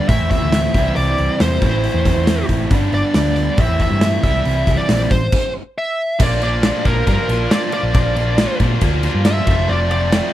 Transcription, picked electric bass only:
0, 0, Header, 1, 2, 480
1, 0, Start_track
1, 0, Tempo, 436364
1, 1061, Time_signature, 4, 2, 24, 8
1, 11363, End_track
2, 0, Start_track
2, 0, Title_t, "Picked electric bass"
2, 0, Program_c, 0, 34
2, 98, Note_on_c, 0, 45, 104
2, 191, Note_off_c, 0, 45, 0
2, 221, Note_on_c, 0, 40, 78
2, 405, Note_off_c, 0, 40, 0
2, 465, Note_on_c, 0, 38, 80
2, 739, Note_off_c, 0, 38, 0
2, 821, Note_on_c, 0, 36, 76
2, 1005, Note_off_c, 0, 36, 0
2, 1065, Note_on_c, 0, 36, 91
2, 1247, Note_off_c, 0, 36, 0
2, 1312, Note_on_c, 0, 36, 81
2, 1400, Note_off_c, 0, 36, 0
2, 1545, Note_on_c, 0, 40, 79
2, 1727, Note_off_c, 0, 40, 0
2, 1779, Note_on_c, 0, 33, 94
2, 2056, Note_off_c, 0, 33, 0
2, 2136, Note_on_c, 0, 40, 81
2, 2322, Note_off_c, 0, 40, 0
2, 2381, Note_on_c, 0, 40, 76
2, 2657, Note_off_c, 0, 40, 0
2, 2739, Note_on_c, 0, 33, 83
2, 2924, Note_off_c, 0, 33, 0
2, 2979, Note_on_c, 0, 31, 90
2, 3164, Note_off_c, 0, 31, 0
2, 3220, Note_on_c, 0, 31, 81
2, 3313, Note_off_c, 0, 31, 0
2, 3461, Note_on_c, 0, 38, 82
2, 3829, Note_off_c, 0, 38, 0
2, 3939, Note_on_c, 0, 33, 108
2, 4032, Note_off_c, 0, 33, 0
2, 4049, Note_on_c, 0, 40, 89
2, 4238, Note_off_c, 0, 40, 0
2, 4297, Note_on_c, 0, 43, 81
2, 4575, Note_off_c, 0, 43, 0
2, 4662, Note_on_c, 0, 36, 88
2, 4845, Note_off_c, 0, 36, 0
2, 4906, Note_on_c, 0, 36, 99
2, 5088, Note_off_c, 0, 36, 0
2, 5138, Note_on_c, 0, 36, 89
2, 5231, Note_off_c, 0, 36, 0
2, 5386, Note_on_c, 0, 34, 87
2, 5568, Note_off_c, 0, 34, 0
2, 5619, Note_on_c, 0, 33, 86
2, 5804, Note_off_c, 0, 33, 0
2, 6820, Note_on_c, 0, 34, 105
2, 7372, Note_off_c, 0, 34, 0
2, 7540, Note_on_c, 0, 34, 88
2, 7724, Note_off_c, 0, 34, 0
2, 7779, Note_on_c, 0, 43, 110
2, 7872, Note_off_c, 0, 43, 0
2, 8016, Note_on_c, 0, 34, 86
2, 8202, Note_off_c, 0, 34, 0
2, 8615, Note_on_c, 0, 34, 81
2, 8709, Note_off_c, 0, 34, 0
2, 8742, Note_on_c, 0, 34, 96
2, 9293, Note_off_c, 0, 34, 0
2, 9463, Note_on_c, 0, 46, 86
2, 9647, Note_off_c, 0, 46, 0
2, 9698, Note_on_c, 0, 38, 107
2, 9975, Note_off_c, 0, 38, 0
2, 10060, Note_on_c, 0, 43, 79
2, 10337, Note_off_c, 0, 43, 0
2, 10415, Note_on_c, 0, 29, 98
2, 10510, Note_off_c, 0, 29, 0
2, 10540, Note_on_c, 0, 29, 84
2, 10633, Note_off_c, 0, 29, 0
2, 10660, Note_on_c, 0, 29, 98
2, 11213, Note_off_c, 0, 29, 0
2, 11363, End_track
0, 0, End_of_file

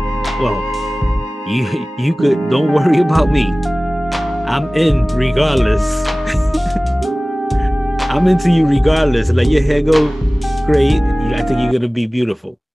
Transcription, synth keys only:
0, 0, Header, 1, 2, 480
1, 0, Start_track
1, 0, Key_signature, -4, "minor"
1, 0, Tempo, 967742
1, 1564, Time_signature, 4, 2, 24, 8
1, 5812, End_track
2, 0, Start_track
2, 0, Title_t, "Synth keys"
2, 0, Program_c, 0, 88
2, 0, Control_c, 0, 64, 127
2, 0, Note_on_c, 0, 56, 62
2, 0, Note_on_c, 0, 58, 59
2, 0, Note_on_c, 0, 60, 63
2, 0, Note_on_c, 0, 63, 65
2, 0, Note_on_c, 0, 68, 72
2, 1061, Note_off_c, 0, 56, 0
2, 1062, Note_off_c, 0, 58, 0
2, 1065, Note_off_c, 0, 60, 0
2, 1067, Note_off_c, 0, 63, 0
2, 1083, Note_on_c, 0, 53, 81
2, 1085, Note_off_c, 0, 68, 0
2, 1085, Note_on_c, 0, 56, 75
2, 1088, Note_on_c, 0, 60, 69
2, 1090, Note_on_c, 0, 63, 72
2, 1091, Control_c, 0, 64, 0
2, 1093, Note_on_c, 0, 68, 92
2, 1166, Control_c, 0, 64, 127
2, 1554, Note_off_c, 0, 53, 0
2, 1558, Note_off_c, 0, 56, 0
2, 1560, Note_on_c, 0, 53, 69
2, 1562, Note_off_c, 0, 60, 0
2, 1564, Note_on_c, 0, 56, 63
2, 1567, Note_off_c, 0, 63, 0
2, 1568, Note_off_c, 0, 68, 0
2, 1568, Note_on_c, 0, 60, 63
2, 1571, Control_c, 0, 64, 0
2, 1572, Note_on_c, 0, 63, 61
2, 1577, Note_on_c, 0, 68, 71
2, 1666, Control_c, 0, 64, 127
2, 3462, Note_off_c, 0, 53, 0
2, 3464, Note_off_c, 0, 56, 0
2, 3466, Note_off_c, 0, 60, 0
2, 3469, Note_off_c, 0, 63, 0
2, 3471, Note_off_c, 0, 68, 0
2, 3478, Note_on_c, 0, 67, 72
2, 3483, Note_on_c, 0, 58, 62
2, 3488, Note_on_c, 0, 60, 64
2, 3491, Control_c, 0, 64, 0
2, 3491, Note_on_c, 0, 61, 49
2, 3495, Note_on_c, 0, 68, 77
2, 3523, Note_on_c, 0, 62, 63
2, 3525, Note_off_c, 0, 61, 0
2, 3564, Control_c, 0, 64, 127
2, 4661, Note_off_c, 0, 67, 0
2, 4664, Note_off_c, 0, 58, 0
2, 4666, Note_off_c, 0, 60, 0
2, 4670, Note_off_c, 0, 68, 0
2, 4684, Note_off_c, 0, 62, 0
2, 4684, Note_on_c, 0, 67, 65
2, 4686, Note_on_c, 0, 58, 64
2, 4688, Note_on_c, 0, 60, 60
2, 4689, Note_on_c, 0, 62, 57
2, 4693, Note_on_c, 0, 68, 73
2, 5396, Note_off_c, 0, 58, 0
2, 5399, Note_on_c, 0, 56, 69
2, 5402, Note_on_c, 0, 58, 64
2, 5404, Note_off_c, 0, 67, 0
2, 5406, Note_off_c, 0, 60, 0
2, 5407, Note_off_c, 0, 62, 0
2, 5407, Note_on_c, 0, 61, 63
2, 5408, Note_off_c, 0, 68, 0
2, 5410, Note_on_c, 0, 63, 65
2, 5411, Control_c, 0, 64, 0
2, 5415, Note_on_c, 0, 70, 76
2, 5485, Control_c, 0, 64, 127
2, 5812, Note_off_c, 0, 56, 0
2, 5812, Note_off_c, 0, 58, 0
2, 5812, Note_off_c, 0, 61, 0
2, 5812, Note_off_c, 0, 63, 0
2, 5812, Note_off_c, 0, 70, 0
2, 5812, End_track
0, 0, End_of_file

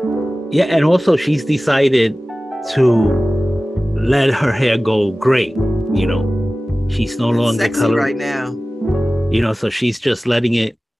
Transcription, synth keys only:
0, 0, Header, 1, 2, 480
1, 0, Start_track
1, 0, Tempo, 731707
1, 62, Time_signature, 4, 2, 24, 8
1, 6184, End_track
2, 0, Start_track
2, 0, Title_t, "Synth keys"
2, 0, Program_c, 0, 88
2, 0, Control_c, 0, 64, 127
2, 0, Note_on_c, 0, 69, 51
2, 0, Note_on_c, 0, 73, 57
2, 0, Note_on_c, 0, 76, 54
2, 0, Note_on_c, 0, 78, 56
2, 19, Note_on_c, 0, 57, 64
2, 42, Note_on_c, 0, 62, 56
2, 62, Note_on_c, 0, 66, 54
2, 69, Control_c, 0, 64, 0
2, 70, Note_off_c, 0, 76, 0
2, 72, Note_off_c, 0, 78, 0
2, 83, Note_on_c, 0, 67, 59
2, 104, Note_on_c, 0, 71, 66
2, 181, Control_c, 0, 64, 127
2, 197, Note_off_c, 0, 73, 0
2, 200, Note_off_c, 0, 69, 0
2, 1497, Note_off_c, 0, 71, 0
2, 1500, Note_on_c, 0, 81, 58
2, 1506, Note_on_c, 0, 78, 44
2, 1641, Note_off_c, 0, 81, 0
2, 1644, Note_off_c, 0, 78, 0
2, 1646, Note_on_c, 0, 79, 60
2, 1650, Note_on_c, 0, 76, 53
2, 1729, Note_off_c, 0, 76, 0
2, 1735, Note_off_c, 0, 79, 0
2, 1736, Note_on_c, 0, 76, 64
2, 1741, Note_on_c, 0, 73, 50
2, 1879, Note_off_c, 0, 76, 0
2, 1882, Note_off_c, 0, 73, 0
2, 1888, Note_on_c, 0, 74, 61
2, 1891, Note_on_c, 0, 71, 51
2, 1931, Note_off_c, 0, 57, 0
2, 1939, Note_on_c, 0, 57, 67
2, 1946, Note_off_c, 0, 62, 0
2, 1956, Note_off_c, 0, 66, 0
2, 1960, Note_on_c, 0, 64, 68
2, 1966, Note_off_c, 0, 67, 0
2, 1980, Note_on_c, 0, 66, 63
2, 1991, Control_c, 0, 64, 0
2, 2002, Note_on_c, 0, 68, 64
2, 2024, Note_on_c, 0, 73, 79
2, 2103, Control_c, 0, 64, 127
2, 2116, Note_off_c, 0, 74, 0
2, 2118, Note_off_c, 0, 71, 0
2, 3614, Note_off_c, 0, 57, 0
2, 3625, Note_off_c, 0, 64, 0
2, 3635, Note_off_c, 0, 66, 0
2, 3644, Note_on_c, 0, 57, 54
2, 3646, Note_off_c, 0, 68, 0
2, 3654, Note_on_c, 0, 64, 54
2, 3657, Note_off_c, 0, 73, 0
2, 3666, Note_on_c, 0, 66, 56
2, 3676, Note_on_c, 0, 68, 53
2, 3687, Note_on_c, 0, 73, 56
2, 3854, Note_off_c, 0, 57, 0
2, 3862, Note_on_c, 0, 57, 74
2, 3883, Note_on_c, 0, 62, 70
2, 3897, Note_off_c, 0, 66, 0
2, 3898, Note_off_c, 0, 64, 0
2, 3905, Note_on_c, 0, 66, 61
2, 3909, Note_off_c, 0, 68, 0
2, 3911, Control_c, 0, 64, 0
2, 3914, Note_off_c, 0, 73, 0
2, 3926, Note_on_c, 0, 67, 58
2, 3948, Note_on_c, 0, 70, 56
2, 3977, Note_off_c, 0, 70, 0
2, 3990, Note_on_c, 0, 71, 77
2, 4007, Control_c, 0, 64, 127
2, 5058, Note_off_c, 0, 57, 0
2, 5068, Note_off_c, 0, 62, 0
2, 5080, Note_off_c, 0, 66, 0
2, 5083, Note_on_c, 0, 57, 57
2, 5090, Note_off_c, 0, 67, 0
2, 5093, Note_on_c, 0, 62, 57
2, 5103, Note_on_c, 0, 66, 52
2, 5115, Note_on_c, 0, 67, 53
2, 5119, Note_off_c, 0, 71, 0
2, 5127, Note_on_c, 0, 71, 63
2, 5771, Note_off_c, 0, 57, 0
2, 5779, Note_on_c, 0, 57, 67
2, 5800, Note_on_c, 0, 64, 60
2, 5813, Note_off_c, 0, 66, 0
2, 5818, Note_off_c, 0, 62, 0
2, 5821, Note_on_c, 0, 66, 64
2, 5828, Note_off_c, 0, 67, 0
2, 5831, Control_c, 0, 64, 0
2, 5834, Note_off_c, 0, 71, 0
2, 5843, Note_on_c, 0, 68, 64
2, 5863, Note_on_c, 0, 73, 72
2, 5945, Control_c, 0, 64, 127
2, 6184, Note_off_c, 0, 57, 0
2, 6184, Note_off_c, 0, 64, 0
2, 6184, Note_off_c, 0, 66, 0
2, 6184, Note_off_c, 0, 68, 0
2, 6184, Note_off_c, 0, 73, 0
2, 6184, End_track
0, 0, End_of_file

